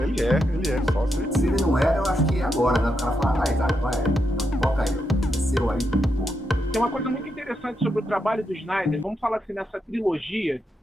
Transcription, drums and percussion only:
0.18 open hi-hat medium
0.30 cross-stick soft
0.30 high conga soft
0.41 kick loud
0.65 open hi-hat medium
0.77 mid tom medium
0.77 high conga medium
0.88 kick loud
0.88 cross-stick medium
1.12 open hi-hat medium
1.12 high conga soft
1.35 kick loud
1.48 mid tom medium
1.58 open hi-hat medium
1.58 high conga medium
1.82 kick loud
1.82 cross-stick medium
1.95 high conga soft
2.05 open hi-hat medium
2.29 kick loud
2.41 high conga medium
2.52 open hi-hat medium
2.76 kick loud
2.76 cross-stick medium
2.76 high conga soft
2.99 open hi-hat medium
3.22 kick loud
3.22 high conga medium
3.35 mid tom medium
3.46 open hi-hat medium
3.59 high conga soft
3.69 kick loud
3.69 cross-stick medium
3.93 open hi-hat medium
4.05 cross-stick soft
4.05 high conga medium
4.16 kick loud
4.40 open hi-hat medium
4.40 high conga soft
4.52 mid tom medium
4.63 kick loud
4.63 cross-stick medium
4.87 open hi-hat medium
4.87 high conga medium
5.10 kick loud
5.23 open hi-hat soft
5.23 mid tom medium
5.23 high conga soft
5.33 open hi-hat medium
5.57 kick loud
5.57 cross-stick medium
5.70 high conga medium
5.80 open hi-hat medium
5.93 cross-stick soft
6.04 kick loud
6.04 high conga soft
6.27 open hi-hat medium
6.51 kick loud
6.51 cross-stick medium
6.51 high conga medium
6.74 open hi-hat medium
6.87 high conga soft

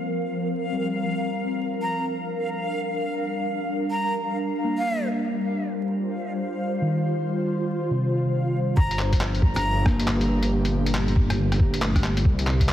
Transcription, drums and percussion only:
8.77 kick loud
8.91 closed hi-hat soft
8.99 clap medium
9.12 kick medium
9.12 closed hi-hat medium
9.21 clap loud
9.35 closed hi-hat soft
9.42 kick loud
9.56 cross-stick medium
9.56 closed hi-hat medium
9.86 kick loud
9.86 cross-stick medium
10.00 closed hi-hat medium
10.08 cross-stick soft
10.08 clap loud
10.21 closed hi-hat soft
10.43 closed hi-hat medium
10.65 closed hi-hat soft
10.86 closed hi-hat medium
10.95 clap loud
11.08 closed hi-hat soft
11.16 kick loud
11.30 cross-stick medium
11.30 closed hi-hat medium
11.52 cross-stick soft
11.52 closed hi-hat soft
11.60 kick loud
11.74 closed hi-hat medium
11.82 clap loud
11.95 kick medium
11.95 cross-stick medium
11.95 closed hi-hat soft
12.04 clap medium
12.17 closed hi-hat medium
12.25 kick loud
12.39 closed hi-hat soft
12.47 clap medium
12.60 kick medium
12.60 closed hi-hat medium
12.69 clap loud

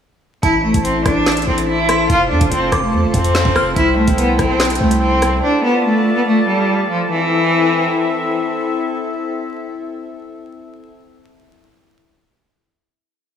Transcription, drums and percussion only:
0.43 kick loud
0.43 closed hi-hat medium
0.74 kick loud
0.74 closed hi-hat medium
0.85 closed hi-hat medium
1.06 kick medium
1.06 cross-stick loud
1.06 closed hi-hat medium
1.26 finger snap medium
1.26 snare loud
1.26 closed hi-hat medium
1.32 closed hi-hat medium
1.37 closed hi-hat medium
1.42 closed hi-hat medium
1.58 closed hi-hat medium
1.89 cross-stick medium
1.89 closed hi-hat medium
2.10 kick loud
2.10 closed hi-hat medium
2.41 kick loud
2.41 closed hi-hat medium
2.52 closed hi-hat medium
2.72 kick medium
2.72 cross-stick loud
2.72 closed hi-hat medium
3.14 kick loud
3.14 closed hi-hat medium
3.25 closed hi-hat medium
3.35 finger snap loud
3.35 snare loud
3.45 kick loud
3.56 cross-stick loud
3.76 kick loud
3.76 closed hi-hat medium
4.07 kick loud
4.07 closed hi-hat medium
4.18 closed hi-hat medium
4.39 kick medium
4.39 cross-stick medium
4.39 closed hi-hat medium
4.60 finger snap medium
4.60 snare loud
4.60 closed hi-hat medium
4.65 closed hi-hat medium
4.70 closed hi-hat medium
4.75 closed hi-hat medium
4.91 closed hi-hat medium
5.22 cross-stick medium
5.22 closed hi-hat medium

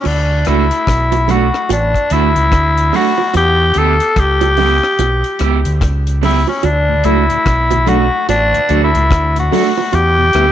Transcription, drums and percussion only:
0.04 crash loud
0.04 high bongo medium
0.45 cross-stick medium
0.45 closed hi-hat medium
0.71 closed hi-hat medium
0.87 kick loud
0.87 cross-stick loud
0.87 closed hi-hat loud
1.12 closed hi-hat medium
1.12 high bongo medium
1.28 closed hi-hat medium
1.28 low bongo medium
1.54 cross-stick medium
1.69 closed hi-hat loud
1.69 high bongo medium
1.94 kick medium
1.94 closed hi-hat soft
2.10 closed hi-hat medium
2.36 closed hi-hat medium
2.52 kick loud
2.52 cross-stick loud
2.52 closed hi-hat medium
2.78 closed hi-hat medium
2.93 open hi-hat medium
2.93 low bongo medium
3.18 high bongo medium
3.34 closed hi-hat medium
3.34 high bongo medium
3.74 closed hi-hat medium
4.00 closed hi-hat medium
4.16 kick loud
4.16 cross-stick loud
4.16 closed hi-hat loud
4.41 closed hi-hat medium
4.41 high bongo medium
4.57 open hi-hat medium
4.57 low bongo medium
4.83 cross-stick medium
4.99 closed hi-hat medium
4.99 high bongo medium
5.24 closed hi-hat soft
5.39 cross-stick medium
5.39 closed hi-hat medium
5.65 closed hi-hat medium
5.81 kick loud
5.81 cross-stick loud
5.81 closed hi-hat medium
6.07 closed hi-hat medium
6.23 open hi-hat medium
6.23 low bongo medium
6.47 high bongo medium
6.63 closed hi-hat medium
6.63 high bongo medium
7.04 closed hi-hat medium
7.30 closed hi-hat soft
7.46 kick loud
7.46 cross-stick loud
7.46 closed hi-hat loud
7.71 closed hi-hat medium
7.71 high bongo medium
7.87 closed hi-hat medium
7.87 low bongo medium
8.29 closed hi-hat medium
8.29 high bongo medium
8.54 closed hi-hat soft
8.69 closed hi-hat medium
8.95 closed hi-hat medium
9.11 kick loud
9.11 cross-stick loud
9.11 closed hi-hat loud
9.36 closed hi-hat medium
9.52 open hi-hat medium
9.52 low bongo medium
9.77 high bongo medium
9.93 closed hi-hat medium
9.93 high bongo medium
10.33 cross-stick medium
10.33 closed hi-hat medium

